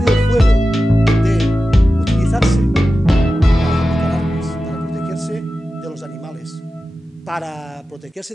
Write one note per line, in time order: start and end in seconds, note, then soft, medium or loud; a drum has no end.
0.00 0.46 G#3 medium
0.00 0.35 B3 medium
0.00 0.36 D#4 medium
0.00 0.47 D#4 medium
0.00 0.34 E4 medium
0.00 0.37 G#4 medium
0.05 0.33 G#1 medium
0.05 0.45 B3 medium
0.05 0.37 B4 medium
0.05 cross-stick medium
0.05 closed hi-hat soft
0.38 0.67 A1 loud
0.38 3.09 A2 medium
0.38 2.37 E3 medium
0.38 2.37 A3 medium
0.38 2.38 C#4 medium
0.38 2.38 E5 medium
0.38 kick loud
0.38 closed hi-hat medium
0.43 2.39 G4 medium
0.73 1.40 C#4 medium
0.73 closed hi-hat soft
0.90 1.70 A1 medium
1.07 3.13 E4 medium
1.07 cross-stick medium
1.07 closed hi-hat medium
1.40 2.08 C#4 medium
1.40 closed hi-hat soft
1.73 2.01 E2 medium
1.73 2.40 G3 medium
1.73 kick medium
1.73 closed hi-hat medium
2.07 2.35 A1 medium
2.07 2.25 B3 medium
2.07 closed hi-hat medium
2.25 2.73 C#4 soft
2.41 2.68 B1 medium
2.41 3.04 E3 medium
2.41 3.09 G3 medium
2.41 3.09 A3 soft
2.41 3.10 C#4 soft
2.41 3.10 E4 medium
2.41 cross-stick medium
2.41 closed hi-hat medium
2.74 3.03 F#1 medium
2.74 3.12 C#4 soft
2.74 cross-stick medium
2.74 closed hi-hat soft
3.05 3.25 E3 medium
3.05 3.39 E3 medium
3.05 3.27 B3 medium
3.05 kick medium
3.09 3.28 E1 medium
3.09 3.42 G#3 medium
3.09 3.45 B3 medium
3.09 3.29 D#4 medium
3.09 3.28 E5 medium
3.09 snare medium
3.14 3.43 D#4 medium
3.14 3.31 G#4 medium
3.38 6.72 E3 medium
3.38 6.90 E3 medium
3.38 6.75 B3 medium
3.42 6.77 E1 medium
3.42 6.79 D#3 medium
3.42 6.93 G#3 medium
3.42 6.95 B3 medium
3.42 6.77 E5 medium
3.42 kick medium
3.42 crash medium
3.48 6.82 G#4 medium